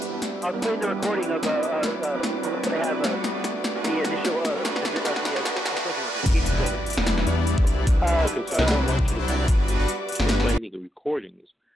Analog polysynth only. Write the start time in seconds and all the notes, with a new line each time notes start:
Already playing: G3 B3 D4 E4 B4
0.13 G3 B3 D4 E4 B4
0.53 G3 B3 D4 E4 B4
0.82 G3 B3 D4 E4 B4
1.14 F#3 C4 D4 E4 B4
1.43 F#3 C4 D4 E4 B4
1.74 F#3 C4 D4 E4 B4
2.14 F#3 C4 D4 E4 B4
2.43 F#3 C4 D4 E4 B4
2.75 F#3 C4 D4 E4 B4
3.04 G3 B3 D4 F#4 B4
3.35 G3 B3 D4 F#4 B4
3.75 G3 B3 D4 F#4 B4
3.84 G3 B3 D4 F#4 B4
4.16 G3 B3 D4 F#4 B4
4.56 G3 B3 D4 F#4 B4
4.65 G3 B3 D4 F#4 B4
4.96 G3 B3 D4 F#4 B4
5.05 G3 B3 D4 F#4 B4
5.36 G3 B3 D4 F#4 B4
5.45 G3 B3 D4 F#4 B4
5.66 G3 B3 D4 F#4 B4
5.86 G3 B3 D4 F#4 B4
6.06 G3 B3 D4 F#4 B4
6.26 G3 B3 D4 E4 B4
6.57 G3 B3 D4 E4 B4
6.97 G3 B3 D4 E4 B4
7.27 G3 B3 D4 E4 D5
7.58 G3 B3 D4 E4 D5
7.67 F#3 C4 D4 E4 D5
7.87 F#3 C4 D4 E4 B4
8.18 F#3 C4 D4 E4 B4
8.58 F#3 C4 D4 E4 B4
8.88 F#3 C4 D4 E4 C5
9.19 F#3 C4 D4 E4 C5
9.28 F#3 C4 D4 E4 D5
9.48 G3 B3 D4 F#4 B4
9.79 G3 B3 D4 F#4 B4
10.20 G3 B3 D4 F#4 B4
10.49 G3 B3 D4 F#4 D5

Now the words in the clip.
I was playing the recording of uh, uh, um, what, I have of the initial uh, visit of the uh, social worker, Casey Gilbert. Um, okay, so I don't um, want you to want you to play any recordings.